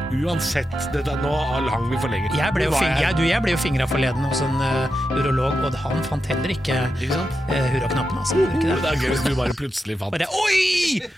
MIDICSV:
0, 0, Header, 1, 6, 480
1, 0, Start_track
1, 0, Tempo, 399734
1, 603, Time_signature, 4, 2, 24, 8
1, 11429, End_track
2, 0, Start_track
2, 0, Title_t, "Flute"
2, 0, Program_c, 0, 73
2, 866, Note_on_c, 0, 77, 81
2, 1110, Note_on_c, 0, 79, 94
2, 1128, Note_off_c, 0, 77, 0
2, 1590, Note_on_c, 0, 81, 98
2, 1608, Note_off_c, 0, 79, 0
2, 1829, Note_off_c, 0, 81, 0
2, 1837, Note_on_c, 0, 83, 105
2, 2074, Note_on_c, 0, 84, 105
2, 2092, Note_off_c, 0, 83, 0
2, 2312, Note_off_c, 0, 84, 0
2, 2321, Note_on_c, 0, 81, 99
2, 3222, Note_off_c, 0, 81, 0
2, 3762, Note_on_c, 0, 77, 89
2, 4197, Note_off_c, 0, 77, 0
2, 4244, Note_on_c, 0, 79, 89
2, 4678, Note_off_c, 0, 79, 0
2, 4719, Note_on_c, 0, 79, 86
2, 4949, Note_on_c, 0, 83, 89
2, 4967, Note_off_c, 0, 79, 0
2, 4994, Note_on_c, 0, 81, 97
2, 5006, Note_off_c, 0, 83, 0
2, 5425, Note_on_c, 0, 83, 101
2, 5443, Note_off_c, 0, 81, 0
2, 5668, Note_on_c, 0, 84, 96
2, 5686, Note_off_c, 0, 83, 0
2, 5887, Note_off_c, 0, 84, 0
2, 5894, Note_on_c, 0, 86, 105
2, 6124, Note_off_c, 0, 86, 0
2, 6144, Note_on_c, 0, 88, 109
2, 6801, Note_off_c, 0, 88, 0
2, 8533, Note_on_c, 0, 77, 78
2, 8747, Note_off_c, 0, 77, 0
2, 8756, Note_on_c, 0, 79, 97
2, 9000, Note_on_c, 0, 81, 104
2, 9018, Note_off_c, 0, 79, 0
2, 9703, Note_on_c, 0, 84, 106
2, 9721, Note_off_c, 0, 81, 0
2, 9947, Note_on_c, 0, 83, 90
2, 9965, Note_off_c, 0, 84, 0
2, 9989, Note_on_c, 0, 81, 98
2, 10001, Note_off_c, 0, 83, 0
2, 10921, Note_off_c, 0, 81, 0
2, 11429, End_track
3, 0, Start_track
3, 0, Title_t, "Honky-tonk piano"
3, 0, Program_c, 1, 3
3, 4692, Note_on_c, 1, 60, 99
3, 4699, Note_on_c, 1, 64, 89
3, 4708, Note_on_c, 1, 67, 106
3, 4867, Note_off_c, 1, 60, 0
3, 4871, Note_off_c, 1, 64, 0
3, 4875, Note_off_c, 1, 67, 0
3, 5177, Note_on_c, 1, 60, 90
3, 5184, Note_on_c, 1, 64, 89
3, 5191, Note_on_c, 1, 67, 99
3, 5349, Note_off_c, 1, 60, 0
3, 5353, Note_off_c, 1, 64, 0
3, 5356, Note_off_c, 1, 67, 0
3, 5656, Note_on_c, 1, 60, 82
3, 5662, Note_on_c, 1, 64, 82
3, 5669, Note_on_c, 1, 67, 98
3, 5829, Note_off_c, 1, 60, 0
3, 5832, Note_off_c, 1, 64, 0
3, 5835, Note_off_c, 1, 67, 0
3, 5893, Note_on_c, 1, 67, 25
3, 5895, Note_on_c, 1, 64, 21
3, 5940, Note_off_c, 1, 67, 0
3, 5941, Note_off_c, 1, 64, 0
3, 6125, Note_on_c, 1, 60, 94
3, 6135, Note_on_c, 1, 64, 83
3, 6142, Note_on_c, 1, 67, 102
3, 6303, Note_off_c, 1, 60, 0
3, 6308, Note_off_c, 1, 64, 0
3, 6311, Note_off_c, 1, 67, 0
3, 6609, Note_on_c, 1, 60, 97
3, 6617, Note_on_c, 1, 64, 87
3, 6623, Note_on_c, 1, 67, 108
3, 6785, Note_off_c, 1, 60, 0
3, 6789, Note_off_c, 1, 64, 0
3, 6791, Note_off_c, 1, 67, 0
3, 7087, Note_on_c, 1, 60, 93
3, 7094, Note_on_c, 1, 64, 88
3, 7099, Note_on_c, 1, 67, 98
3, 7263, Note_off_c, 1, 60, 0
3, 7267, Note_off_c, 1, 64, 0
3, 7270, Note_off_c, 1, 67, 0
3, 7568, Note_on_c, 1, 60, 84
3, 7576, Note_on_c, 1, 64, 80
3, 7581, Note_on_c, 1, 67, 99
3, 7744, Note_off_c, 1, 60, 0
3, 7748, Note_off_c, 1, 64, 0
3, 7750, Note_off_c, 1, 67, 0
3, 7809, Note_on_c, 1, 64, 22
3, 7810, Note_on_c, 1, 67, 24
3, 7857, Note_off_c, 1, 64, 0
3, 7857, Note_off_c, 1, 67, 0
3, 8044, Note_on_c, 1, 60, 92
3, 8055, Note_on_c, 1, 64, 82
3, 8063, Note_on_c, 1, 67, 99
3, 8222, Note_off_c, 1, 60, 0
3, 8227, Note_off_c, 1, 64, 0
3, 8231, Note_off_c, 1, 67, 0
3, 8525, Note_on_c, 1, 60, 97
3, 8534, Note_on_c, 1, 65, 88
3, 8544, Note_on_c, 1, 69, 112
3, 8702, Note_off_c, 1, 60, 0
3, 8706, Note_off_c, 1, 65, 0
3, 8711, Note_off_c, 1, 69, 0
3, 9007, Note_on_c, 1, 60, 91
3, 9011, Note_on_c, 1, 65, 84
3, 9021, Note_on_c, 1, 69, 109
3, 9183, Note_off_c, 1, 60, 0
3, 9185, Note_off_c, 1, 65, 0
3, 9190, Note_off_c, 1, 69, 0
3, 9484, Note_on_c, 1, 60, 85
3, 9493, Note_on_c, 1, 65, 84
3, 9500, Note_on_c, 1, 69, 95
3, 9661, Note_off_c, 1, 60, 0
3, 9666, Note_off_c, 1, 65, 0
3, 9669, Note_off_c, 1, 69, 0
3, 9724, Note_on_c, 1, 69, 26
3, 9726, Note_on_c, 1, 65, 24
3, 9774, Note_off_c, 1, 69, 0
3, 9775, Note_off_c, 1, 65, 0
3, 9966, Note_on_c, 1, 60, 94
3, 9974, Note_on_c, 1, 65, 89
3, 9983, Note_on_c, 1, 69, 104
3, 10142, Note_off_c, 1, 60, 0
3, 10146, Note_off_c, 1, 65, 0
3, 10150, Note_off_c, 1, 69, 0
3, 10442, Note_on_c, 1, 60, 97
3, 10446, Note_on_c, 1, 65, 94
3, 10454, Note_on_c, 1, 69, 114
3, 10620, Note_off_c, 1, 60, 0
3, 10622, Note_off_c, 1, 65, 0
3, 10626, Note_off_c, 1, 69, 0
3, 10922, Note_on_c, 1, 60, 87
3, 10928, Note_on_c, 1, 65, 79
3, 10934, Note_on_c, 1, 69, 99
3, 11100, Note_off_c, 1, 60, 0
3, 11104, Note_off_c, 1, 65, 0
3, 11107, Note_off_c, 1, 69, 0
3, 11429, End_track
4, 0, Start_track
4, 0, Title_t, "Clean electric guitar"
4, 0, Program_c, 2, 27
4, 380, Note_on_c, 2, 55, 82
4, 385, Note_on_c, 2, 60, 96
4, 394, Note_on_c, 2, 64, 90
4, 559, Note_off_c, 2, 55, 0
4, 562, Note_off_c, 2, 60, 0
4, 566, Note_off_c, 2, 64, 0
4, 871, Note_on_c, 2, 57, 80
4, 873, Note_on_c, 2, 60, 82
4, 878, Note_on_c, 2, 65, 85
4, 1045, Note_off_c, 2, 57, 0
4, 1046, Note_off_c, 2, 60, 0
4, 1049, Note_off_c, 2, 65, 0
4, 1347, Note_on_c, 2, 57, 81
4, 1354, Note_on_c, 2, 65, 92
4, 1355, Note_on_c, 2, 60, 89
4, 1524, Note_off_c, 2, 57, 0
4, 1527, Note_off_c, 2, 65, 0
4, 1528, Note_off_c, 2, 60, 0
4, 1808, Note_on_c, 2, 57, 82
4, 1816, Note_on_c, 2, 60, 87
4, 1817, Note_on_c, 2, 65, 105
4, 1995, Note_off_c, 2, 57, 0
4, 1999, Note_off_c, 2, 60, 0
4, 1999, Note_off_c, 2, 65, 0
4, 2286, Note_on_c, 2, 57, 82
4, 2291, Note_on_c, 2, 60, 87
4, 2298, Note_on_c, 2, 65, 91
4, 2474, Note_off_c, 2, 57, 0
4, 2477, Note_off_c, 2, 60, 0
4, 2480, Note_off_c, 2, 65, 0
4, 2759, Note_on_c, 2, 57, 75
4, 2770, Note_on_c, 2, 60, 86
4, 2775, Note_on_c, 2, 65, 86
4, 2951, Note_off_c, 2, 57, 0
4, 2957, Note_off_c, 2, 60, 0
4, 2959, Note_off_c, 2, 65, 0
4, 3255, Note_on_c, 2, 57, 77
4, 3270, Note_on_c, 2, 60, 92
4, 3271, Note_on_c, 2, 65, 93
4, 3439, Note_off_c, 2, 57, 0
4, 3447, Note_off_c, 2, 60, 0
4, 3447, Note_off_c, 2, 65, 0
4, 3725, Note_on_c, 2, 57, 85
4, 3734, Note_on_c, 2, 60, 84
4, 3742, Note_on_c, 2, 65, 84
4, 3914, Note_off_c, 2, 57, 0
4, 3918, Note_off_c, 2, 60, 0
4, 3923, Note_off_c, 2, 65, 0
4, 4216, Note_on_c, 2, 57, 91
4, 4223, Note_on_c, 2, 60, 91
4, 4232, Note_on_c, 2, 65, 89
4, 4399, Note_off_c, 2, 57, 0
4, 4403, Note_off_c, 2, 60, 0
4, 4407, Note_off_c, 2, 65, 0
4, 4686, Note_on_c, 2, 55, 82
4, 4698, Note_on_c, 2, 60, 91
4, 4699, Note_on_c, 2, 64, 89
4, 4874, Note_off_c, 2, 55, 0
4, 4880, Note_off_c, 2, 60, 0
4, 4881, Note_off_c, 2, 64, 0
4, 5163, Note_on_c, 2, 55, 69
4, 5170, Note_on_c, 2, 60, 79
4, 5178, Note_on_c, 2, 64, 83
4, 5352, Note_off_c, 2, 55, 0
4, 5356, Note_off_c, 2, 60, 0
4, 5360, Note_off_c, 2, 64, 0
4, 5638, Note_on_c, 2, 55, 74
4, 5647, Note_on_c, 2, 60, 82
4, 5649, Note_on_c, 2, 64, 86
4, 5830, Note_off_c, 2, 55, 0
4, 5834, Note_off_c, 2, 60, 0
4, 5835, Note_off_c, 2, 64, 0
4, 6126, Note_on_c, 2, 55, 81
4, 6129, Note_on_c, 2, 60, 94
4, 6137, Note_on_c, 2, 64, 95
4, 6313, Note_off_c, 2, 55, 0
4, 6315, Note_off_c, 2, 60, 0
4, 6319, Note_off_c, 2, 64, 0
4, 6603, Note_on_c, 2, 55, 74
4, 6611, Note_on_c, 2, 60, 80
4, 6612, Note_on_c, 2, 64, 86
4, 6792, Note_off_c, 2, 55, 0
4, 6796, Note_off_c, 2, 60, 0
4, 6796, Note_off_c, 2, 64, 0
4, 7075, Note_on_c, 2, 55, 81
4, 7081, Note_on_c, 2, 60, 90
4, 7091, Note_on_c, 2, 64, 87
4, 7267, Note_off_c, 2, 55, 0
4, 7270, Note_off_c, 2, 60, 0
4, 7275, Note_off_c, 2, 64, 0
4, 7558, Note_on_c, 2, 55, 79
4, 7565, Note_on_c, 2, 60, 83
4, 7569, Note_on_c, 2, 64, 94
4, 7748, Note_off_c, 2, 55, 0
4, 7752, Note_off_c, 2, 60, 0
4, 7754, Note_off_c, 2, 64, 0
4, 8048, Note_on_c, 2, 55, 86
4, 8050, Note_on_c, 2, 60, 83
4, 8055, Note_on_c, 2, 64, 91
4, 8233, Note_off_c, 2, 55, 0
4, 8234, Note_off_c, 2, 60, 0
4, 8237, Note_off_c, 2, 64, 0
4, 8529, Note_on_c, 2, 57, 87
4, 8533, Note_on_c, 2, 60, 93
4, 8542, Note_on_c, 2, 65, 90
4, 8714, Note_off_c, 2, 57, 0
4, 8716, Note_off_c, 2, 60, 0
4, 8720, Note_off_c, 2, 65, 0
4, 9000, Note_on_c, 2, 57, 91
4, 9010, Note_on_c, 2, 60, 90
4, 9013, Note_on_c, 2, 65, 105
4, 9189, Note_off_c, 2, 57, 0
4, 9194, Note_off_c, 2, 60, 0
4, 9196, Note_off_c, 2, 65, 0
4, 9490, Note_on_c, 2, 57, 86
4, 9499, Note_on_c, 2, 60, 86
4, 9501, Note_on_c, 2, 65, 98
4, 9674, Note_off_c, 2, 57, 0
4, 9678, Note_off_c, 2, 60, 0
4, 9680, Note_off_c, 2, 65, 0
4, 9973, Note_on_c, 2, 57, 81
4, 9980, Note_on_c, 2, 60, 78
4, 9983, Note_on_c, 2, 65, 89
4, 10156, Note_off_c, 2, 57, 0
4, 10159, Note_off_c, 2, 60, 0
4, 10161, Note_off_c, 2, 65, 0
4, 10450, Note_on_c, 2, 57, 82
4, 10458, Note_on_c, 2, 60, 81
4, 10463, Note_on_c, 2, 65, 97
4, 10634, Note_off_c, 2, 57, 0
4, 10638, Note_off_c, 2, 60, 0
4, 10641, Note_off_c, 2, 65, 0
4, 10928, Note_on_c, 2, 57, 73
4, 10933, Note_on_c, 2, 60, 80
4, 10943, Note_on_c, 2, 65, 88
4, 11114, Note_off_c, 2, 57, 0
4, 11116, Note_off_c, 2, 60, 0
4, 11121, Note_off_c, 2, 65, 0
4, 11429, End_track
5, 0, Start_track
5, 0, Title_t, "Fingered electric bass"
5, 0, Program_c, 3, 33
5, 120, Note_on_c, 3, 31, 90
5, 530, Note_off_c, 3, 31, 0
5, 603, Note_on_c, 3, 29, 99
5, 1012, Note_off_c, 3, 29, 0
5, 1090, Note_on_c, 3, 36, 97
5, 1497, Note_off_c, 3, 36, 0
5, 1577, Note_on_c, 3, 36, 93
5, 1981, Note_off_c, 3, 36, 0
5, 2052, Note_on_c, 3, 31, 95
5, 2459, Note_off_c, 3, 31, 0
5, 2531, Note_on_c, 3, 29, 102
5, 2938, Note_off_c, 3, 29, 0
5, 3014, Note_on_c, 3, 36, 88
5, 3420, Note_off_c, 3, 36, 0
5, 3494, Note_on_c, 3, 36, 87
5, 3900, Note_off_c, 3, 36, 0
5, 3984, Note_on_c, 3, 35, 90
5, 4385, Note_off_c, 3, 35, 0
5, 4451, Note_on_c, 3, 36, 104
5, 4857, Note_off_c, 3, 36, 0
5, 4940, Note_on_c, 3, 31, 91
5, 5342, Note_off_c, 3, 31, 0
5, 5410, Note_on_c, 3, 31, 91
5, 5817, Note_off_c, 3, 31, 0
5, 5892, Note_on_c, 3, 35, 93
5, 6297, Note_off_c, 3, 35, 0
5, 6366, Note_on_c, 3, 36, 103
5, 6774, Note_off_c, 3, 36, 0
5, 6853, Note_on_c, 3, 31, 97
5, 7257, Note_off_c, 3, 31, 0
5, 7331, Note_on_c, 3, 31, 100
5, 7736, Note_off_c, 3, 31, 0
5, 7807, Note_on_c, 3, 31, 94
5, 8214, Note_off_c, 3, 31, 0
5, 8289, Note_on_c, 3, 29, 108
5, 8695, Note_off_c, 3, 29, 0
5, 8760, Note_on_c, 3, 36, 89
5, 9170, Note_off_c, 3, 36, 0
5, 9244, Note_on_c, 3, 33, 91
5, 9652, Note_off_c, 3, 33, 0
5, 9721, Note_on_c, 3, 31, 92
5, 10130, Note_off_c, 3, 31, 0
5, 10199, Note_on_c, 3, 29, 104
5, 10609, Note_off_c, 3, 29, 0
5, 10685, Note_on_c, 3, 36, 97
5, 11092, Note_off_c, 3, 36, 0
5, 11167, Note_on_c, 3, 36, 95
5, 11429, Note_off_c, 3, 36, 0
5, 11429, End_track
6, 0, Start_track
6, 0, Title_t, "Muted clean electric guitar strokes"
6, 1104, Note_on_c, 9, 29, 48
6, 1224, Note_off_c, 9, 29, 0
6, 4915, Note_on_c, 9, 29, 44
6, 5035, Note_off_c, 9, 29, 0
6, 6828, Note_on_c, 9, 29, 50
6, 6948, Note_off_c, 9, 29, 0
6, 8769, Note_on_c, 9, 29, 46
6, 8889, Note_off_c, 9, 29, 0
6, 10676, Note_on_c, 9, 29, 42
6, 10796, Note_off_c, 9, 29, 0
6, 11429, End_track
0, 0, End_of_file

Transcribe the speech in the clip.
Uansett, dette, nå hang vi for lenge. Jeg ble jo, fing jeg, du, jeg ble jo fingra forleden hos en urolog, og han fant heller ikke Ikke hurraknappen. Altså. Oh, Gjorde det det? er gøy hvis du bare plutselig fant Bare oi!